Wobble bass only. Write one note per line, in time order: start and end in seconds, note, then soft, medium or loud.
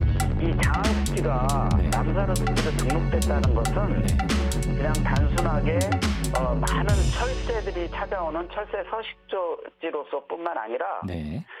0.00 0.40 F#1 medium
0.42 0.72 E1 loud
0.74 0.83 A1 medium
0.85 1.05 C#2 medium
1.06 1.15 F#1 loud
1.17 1.37 F#1 medium
1.39 2.23 E1 loud
2.25 2.67 E1 medium
2.68 3.10 F#1 loud
3.11 3.42 C#2 loud
3.44 3.85 F#1 loud
3.87 4.18 E1 loud
4.19 4.28 A1 loud
4.30 4.50 C#2 loud
4.52 4.61 F#1 loud
4.63 4.82 F#1 loud
4.84 5.69 E1 medium
5.71 6.12 F#2 loud
6.14 6.44 G#1 loud
6.46 6.87 G#1 loud
6.89 7.09 F#1 medium